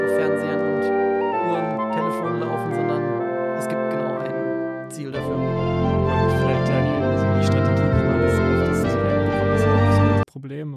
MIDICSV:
0, 0, Header, 1, 12, 480
1, 0, Start_track
1, 0, Key_signature, -1, "major"
1, 0, Tempo, 462250
1, 1374, Time_signature, 4, 2, 24, 8
1, 2819, Tempo, 482315
1, 5699, Tempo, 462963
1, 10492, End_track
2, 0, Start_track
2, 0, Title_t, "Flute"
2, 0, Program_c, 0, 73
2, 0, Note_on_c, 0, 74, 85
2, 642, Note_off_c, 0, 74, 0
2, 883, Note_on_c, 0, 79, 79
2, 1258, Note_on_c, 0, 82, 74
2, 1274, Note_off_c, 0, 79, 0
2, 1373, Note_on_c, 0, 81, 92
2, 1389, Note_off_c, 0, 82, 0
2, 1608, Note_on_c, 0, 79, 78
2, 1624, Note_off_c, 0, 81, 0
2, 1841, Note_off_c, 0, 79, 0
2, 1848, Note_on_c, 0, 84, 68
2, 1902, Note_off_c, 0, 84, 0
2, 1966, Note_on_c, 0, 82, 62
2, 2090, Note_on_c, 0, 84, 69
2, 2105, Note_off_c, 0, 82, 0
2, 2323, Note_off_c, 0, 84, 0
2, 2329, Note_on_c, 0, 86, 79
2, 2391, Note_off_c, 0, 86, 0
2, 2567, Note_on_c, 0, 79, 64
2, 2812, Note_on_c, 0, 77, 66
2, 2828, Note_off_c, 0, 79, 0
2, 3048, Note_off_c, 0, 77, 0
2, 3054, Note_on_c, 0, 74, 55
2, 3286, Note_off_c, 0, 74, 0
2, 3292, Note_on_c, 0, 72, 65
2, 4716, Note_off_c, 0, 72, 0
2, 5230, Note_on_c, 0, 84, 56
2, 7102, Note_off_c, 0, 84, 0
2, 7138, Note_on_c, 0, 88, 53
2, 8093, Note_on_c, 0, 89, 54
2, 8108, Note_off_c, 0, 88, 0
2, 9040, Note_off_c, 0, 89, 0
2, 9046, Note_on_c, 0, 86, 62
2, 10492, Note_off_c, 0, 86, 0
2, 10492, End_track
3, 0, Start_track
3, 0, Title_t, "Violin section"
3, 0, Program_c, 1, 48
3, 5233, Note_on_c, 1, 74, 69
3, 5313, Note_off_c, 1, 74, 0
3, 5464, Note_on_c, 1, 72, 56
3, 5681, Note_on_c, 1, 77, 66
3, 5694, Note_off_c, 1, 72, 0
3, 5934, Note_off_c, 1, 77, 0
3, 5942, Note_on_c, 1, 79, 68
3, 6025, Note_off_c, 1, 79, 0
3, 6171, Note_on_c, 1, 81, 76
3, 6413, Note_off_c, 1, 81, 0
3, 6424, Note_on_c, 1, 79, 70
3, 6649, Note_on_c, 1, 77, 73
3, 6659, Note_off_c, 1, 79, 0
3, 6896, Note_off_c, 1, 77, 0
3, 6905, Note_on_c, 1, 74, 65
3, 7144, Note_off_c, 1, 74, 0
3, 7149, Note_on_c, 1, 72, 62
3, 8337, Note_on_c, 1, 70, 76
3, 8347, Note_off_c, 1, 72, 0
3, 8572, Note_on_c, 1, 72, 81
3, 8575, Note_off_c, 1, 70, 0
3, 8815, Note_off_c, 1, 72, 0
3, 8819, Note_on_c, 1, 74, 69
3, 8902, Note_off_c, 1, 74, 0
3, 9059, Note_on_c, 1, 76, 88
3, 9142, Note_off_c, 1, 76, 0
3, 9309, Note_on_c, 1, 74, 61
3, 9392, Note_off_c, 1, 74, 0
3, 9542, Note_on_c, 1, 79, 80
3, 9625, Note_off_c, 1, 79, 0
3, 9776, Note_on_c, 1, 81, 79
3, 10013, Note_off_c, 1, 81, 0
3, 10020, Note_on_c, 1, 82, 90
3, 10240, Note_on_c, 1, 81, 83
3, 10260, Note_off_c, 1, 82, 0
3, 10491, Note_off_c, 1, 81, 0
3, 10492, End_track
4, 0, Start_track
4, 0, Title_t, "Oboe"
4, 0, Program_c, 2, 68
4, 0, Note_on_c, 2, 70, 61
4, 1336, Note_off_c, 2, 70, 0
4, 1376, Note_on_c, 2, 69, 54
4, 1818, Note_off_c, 2, 69, 0
4, 1856, Note_on_c, 2, 69, 46
4, 2322, Note_on_c, 2, 67, 51
4, 2338, Note_off_c, 2, 69, 0
4, 2807, Note_off_c, 2, 67, 0
4, 2813, Note_on_c, 2, 67, 45
4, 3288, Note_off_c, 2, 67, 0
4, 3303, Note_on_c, 2, 69, 49
4, 4273, Note_on_c, 2, 67, 43
4, 4287, Note_off_c, 2, 69, 0
4, 4993, Note_off_c, 2, 67, 0
4, 6183, Note_on_c, 2, 72, 61
4, 6630, Note_off_c, 2, 72, 0
4, 6663, Note_on_c, 2, 74, 61
4, 7133, Note_off_c, 2, 74, 0
4, 7148, Note_on_c, 2, 72, 59
4, 7615, Note_off_c, 2, 72, 0
4, 7621, Note_on_c, 2, 70, 57
4, 8096, Note_on_c, 2, 69, 66
4, 8112, Note_off_c, 2, 70, 0
4, 9035, Note_off_c, 2, 69, 0
4, 9041, Note_on_c, 2, 67, 76
4, 10492, Note_off_c, 2, 67, 0
4, 10492, End_track
5, 0, Start_track
5, 0, Title_t, "Clarinet"
5, 0, Program_c, 3, 71
5, 0, Note_on_c, 3, 67, 58
5, 1334, Note_off_c, 3, 67, 0
5, 1390, Note_on_c, 3, 65, 51
5, 1826, Note_off_c, 3, 65, 0
5, 1855, Note_on_c, 3, 65, 54
5, 2323, Note_off_c, 3, 65, 0
5, 2338, Note_on_c, 3, 65, 45
5, 2808, Note_off_c, 3, 65, 0
5, 2815, Note_on_c, 3, 65, 45
5, 3289, Note_off_c, 3, 65, 0
5, 3304, Note_on_c, 3, 65, 46
5, 4276, Note_on_c, 3, 64, 39
5, 4291, Note_off_c, 3, 65, 0
5, 4994, Note_off_c, 3, 64, 0
5, 5235, Note_on_c, 3, 69, 45
5, 7105, Note_off_c, 3, 69, 0
5, 7156, Note_on_c, 3, 70, 51
5, 8102, Note_on_c, 3, 69, 47
5, 8118, Note_off_c, 3, 70, 0
5, 9053, Note_on_c, 3, 70, 55
5, 9068, Note_off_c, 3, 69, 0
5, 10492, Note_off_c, 3, 70, 0
5, 10492, End_track
6, 0, Start_track
6, 0, Title_t, "Viola section"
6, 0, Program_c, 4, 48
6, 5224, Note_on_c, 4, 57, 54
6, 5224, Note_on_c, 4, 65, 53
6, 7099, Note_off_c, 4, 57, 0
6, 7099, Note_off_c, 4, 65, 0
6, 7147, Note_on_c, 4, 58, 51
6, 7150, Note_on_c, 4, 64, 49
6, 8088, Note_off_c, 4, 64, 0
6, 8105, Note_off_c, 4, 58, 0
6, 8106, Note_on_c, 4, 57, 53
6, 8107, Note_on_c, 4, 65, 56
6, 9059, Note_off_c, 4, 57, 0
6, 9060, Note_off_c, 4, 65, 0
6, 9067, Note_on_c, 4, 62, 59
6, 9069, Note_on_c, 4, 58, 62
6, 10492, Note_off_c, 4, 58, 0
6, 10492, Note_off_c, 4, 62, 0
6, 10492, End_track
7, 0, Start_track
7, 0, Title_t, "Violin section"
7, 0, Program_c, 5, 48
7, 5230, Note_on_c, 5, 72, 49
7, 5231, Note_on_c, 5, 57, 46
7, 5336, Note_on_c, 5, 60, 42
7, 5339, Note_off_c, 5, 57, 0
7, 5459, Note_off_c, 5, 60, 0
7, 5464, Note_on_c, 5, 65, 42
7, 5578, Note_on_c, 5, 69, 37
7, 5582, Note_off_c, 5, 65, 0
7, 5698, Note_off_c, 5, 69, 0
7, 5702, Note_on_c, 5, 65, 41
7, 5823, Note_off_c, 5, 65, 0
7, 5825, Note_on_c, 5, 60, 41
7, 5944, Note_on_c, 5, 57, 47
7, 5945, Note_off_c, 5, 60, 0
7, 6065, Note_off_c, 5, 57, 0
7, 6072, Note_on_c, 5, 60, 44
7, 6174, Note_on_c, 5, 65, 43
7, 6188, Note_off_c, 5, 60, 0
7, 6290, Note_off_c, 5, 65, 0
7, 6303, Note_on_c, 5, 69, 49
7, 6421, Note_on_c, 5, 65, 43
7, 6424, Note_off_c, 5, 69, 0
7, 6543, Note_off_c, 5, 65, 0
7, 6547, Note_on_c, 5, 60, 45
7, 6661, Note_on_c, 5, 57, 45
7, 6665, Note_off_c, 5, 60, 0
7, 6782, Note_off_c, 5, 57, 0
7, 6789, Note_on_c, 5, 60, 47
7, 6905, Note_on_c, 5, 65, 42
7, 6906, Note_off_c, 5, 60, 0
7, 7023, Note_on_c, 5, 69, 40
7, 7024, Note_off_c, 5, 65, 0
7, 7142, Note_on_c, 5, 58, 52
7, 7143, Note_off_c, 5, 69, 0
7, 7254, Note_off_c, 5, 58, 0
7, 7262, Note_on_c, 5, 60, 41
7, 7382, Note_off_c, 5, 60, 0
7, 7388, Note_on_c, 5, 64, 47
7, 7502, Note_on_c, 5, 67, 42
7, 7505, Note_off_c, 5, 64, 0
7, 7622, Note_off_c, 5, 67, 0
7, 7627, Note_on_c, 5, 64, 47
7, 7745, Note_off_c, 5, 64, 0
7, 7750, Note_on_c, 5, 60, 43
7, 7866, Note_off_c, 5, 60, 0
7, 7871, Note_on_c, 5, 58, 49
7, 7987, Note_off_c, 5, 58, 0
7, 8000, Note_on_c, 5, 60, 50
7, 8112, Note_off_c, 5, 60, 0
7, 8116, Note_on_c, 5, 57, 51
7, 8222, Note_off_c, 5, 57, 0
7, 8233, Note_on_c, 5, 60, 47
7, 8349, Note_off_c, 5, 60, 0
7, 8354, Note_on_c, 5, 65, 48
7, 8468, Note_off_c, 5, 65, 0
7, 8470, Note_on_c, 5, 69, 48
7, 8586, Note_off_c, 5, 69, 0
7, 8599, Note_on_c, 5, 65, 52
7, 8710, Note_off_c, 5, 65, 0
7, 8712, Note_on_c, 5, 60, 51
7, 8825, Note_off_c, 5, 60, 0
7, 8829, Note_on_c, 5, 57, 50
7, 8943, Note_off_c, 5, 57, 0
7, 8954, Note_on_c, 5, 60, 45
7, 9017, Note_off_c, 5, 72, 0
7, 9065, Note_off_c, 5, 60, 0
7, 9066, Note_on_c, 5, 55, 53
7, 9073, Note_on_c, 5, 70, 60
7, 9173, Note_off_c, 5, 55, 0
7, 9178, Note_on_c, 5, 58, 45
7, 9297, Note_off_c, 5, 58, 0
7, 9300, Note_on_c, 5, 62, 52
7, 9411, Note_on_c, 5, 67, 48
7, 9418, Note_off_c, 5, 62, 0
7, 9526, Note_on_c, 5, 62, 51
7, 9534, Note_off_c, 5, 67, 0
7, 9646, Note_on_c, 5, 58, 54
7, 9652, Note_off_c, 5, 62, 0
7, 9759, Note_on_c, 5, 55, 58
7, 9772, Note_off_c, 5, 58, 0
7, 9883, Note_on_c, 5, 58, 57
7, 9888, Note_off_c, 5, 55, 0
7, 10006, Note_on_c, 5, 62, 52
7, 10011, Note_off_c, 5, 58, 0
7, 10123, Note_off_c, 5, 62, 0
7, 10140, Note_on_c, 5, 67, 55
7, 10260, Note_off_c, 5, 67, 0
7, 10261, Note_on_c, 5, 62, 59
7, 10370, Note_on_c, 5, 58, 55
7, 10381, Note_off_c, 5, 62, 0
7, 10492, Note_off_c, 5, 58, 0
7, 10492, Note_off_c, 5, 70, 0
7, 10492, End_track
8, 0, Start_track
8, 0, Title_t, "French horn section"
8, 0, Program_c, 6, 60
8, 0, Note_on_c, 6, 58, 70
8, 0, Note_on_c, 6, 67, 68
8, 1332, Note_off_c, 6, 67, 0
8, 1333, Note_off_c, 6, 58, 0
8, 1379, Note_on_c, 6, 57, 58
8, 1379, Note_on_c, 6, 65, 65
8, 2291, Note_off_c, 6, 57, 0
8, 2325, Note_on_c, 6, 55, 56
8, 3258, Note_off_c, 6, 55, 0
8, 3300, Note_on_c, 6, 57, 48
8, 4228, Note_off_c, 6, 57, 0
8, 4231, Note_off_c, 6, 65, 0
8, 4256, Note_on_c, 6, 64, 42
8, 4260, Note_on_c, 6, 55, 43
8, 4945, Note_off_c, 6, 64, 0
8, 4947, Note_off_c, 6, 55, 0
8, 5234, Note_on_c, 6, 50, 66
8, 5450, Note_off_c, 6, 50, 0
8, 5461, Note_on_c, 6, 48, 44
8, 5567, Note_off_c, 6, 48, 0
8, 5697, Note_on_c, 6, 53, 61
8, 5937, Note_off_c, 6, 53, 0
8, 5945, Note_on_c, 6, 55, 58
8, 6186, Note_off_c, 6, 55, 0
8, 6190, Note_on_c, 6, 57, 64
8, 6423, Note_on_c, 6, 55, 55
8, 6427, Note_off_c, 6, 57, 0
8, 6659, Note_off_c, 6, 55, 0
8, 6670, Note_on_c, 6, 53, 59
8, 6906, Note_off_c, 6, 53, 0
8, 6912, Note_on_c, 6, 50, 58
8, 7147, Note_off_c, 6, 50, 0
8, 7151, Note_on_c, 6, 48, 52
8, 8347, Note_on_c, 6, 46, 58
8, 8348, Note_off_c, 6, 48, 0
8, 8584, Note_off_c, 6, 46, 0
8, 8587, Note_on_c, 6, 48, 62
8, 8817, Note_off_c, 6, 48, 0
8, 8818, Note_on_c, 6, 50, 61
8, 9054, Note_on_c, 6, 52, 73
8, 9056, Note_off_c, 6, 50, 0
8, 9286, Note_on_c, 6, 50, 57
8, 9294, Note_off_c, 6, 52, 0
8, 9527, Note_off_c, 6, 50, 0
8, 9537, Note_on_c, 6, 55, 67
8, 9773, Note_on_c, 6, 57, 72
8, 9778, Note_off_c, 6, 55, 0
8, 10009, Note_on_c, 6, 58, 70
8, 10016, Note_off_c, 6, 57, 0
8, 10120, Note_off_c, 6, 58, 0
8, 10248, Note_on_c, 6, 57, 68
8, 10359, Note_off_c, 6, 57, 0
8, 10492, End_track
9, 0, Start_track
9, 0, Title_t, "Bassoon"
9, 0, Program_c, 7, 70
9, 0, Note_on_c, 7, 43, 77
9, 1330, Note_off_c, 7, 43, 0
9, 1379, Note_on_c, 7, 45, 65
9, 2328, Note_on_c, 7, 46, 51
9, 2344, Note_off_c, 7, 45, 0
9, 3302, Note_on_c, 7, 48, 53
9, 3317, Note_off_c, 7, 46, 0
9, 4991, Note_off_c, 7, 48, 0
9, 5235, Note_on_c, 7, 48, 51
9, 9047, Note_on_c, 7, 55, 66
9, 9063, Note_off_c, 7, 48, 0
9, 10492, Note_off_c, 7, 55, 0
9, 10492, End_track
10, 0, Start_track
10, 0, Title_t, "Cello section"
10, 0, Program_c, 8, 48
10, 5228, Note_on_c, 8, 41, 52
10, 7101, Note_off_c, 8, 41, 0
10, 7149, Note_on_c, 8, 43, 52
10, 8087, Note_off_c, 8, 43, 0
10, 8101, Note_on_c, 8, 41, 54
10, 9037, Note_off_c, 8, 41, 0
10, 9049, Note_on_c, 8, 43, 60
10, 10492, Note_off_c, 8, 43, 0
10, 10492, End_track
11, 0, Start_track
11, 0, Title_t, "Timpani"
11, 0, Program_c, 10, 47
11, 8103, Note_on_c, 10, 41, 66
11, 8779, Note_off_c, 10, 41, 0
11, 10492, End_track
12, 0, Start_track
12, 0, Title_t, "Double bass section"
12, 0, Program_c, 11, 48
12, 5234, Note_on_c, 11, 29, 51
12, 7104, Note_off_c, 11, 29, 0
12, 7135, Note_on_c, 11, 31, 53
12, 8080, Note_off_c, 11, 31, 0
12, 8106, Note_on_c, 11, 29, 55
12, 9040, Note_off_c, 11, 29, 0
12, 9053, Note_on_c, 11, 31, 54
12, 10492, Note_off_c, 11, 31, 0
12, 10492, End_track
0, 0, End_of_file